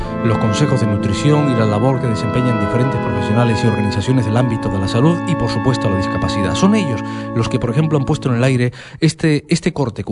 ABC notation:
X:1
M:4/4
L:1/8
Q:1/4=53
K:Ephr
V:1 name="Cornet"
e2 e2 e2 ^g2 | a8 |]
V:2 name="Trumpet"
c2 c2 B4 | ^c8 |]
V:3 name="Trombone" clef=bass
A,2 E,2 ^G,4 | ^C8 |]
V:4 name="Tuba" clef=bass
E,, G,, A,, C, E,, ^G,, B,, B,, | A,,8 |]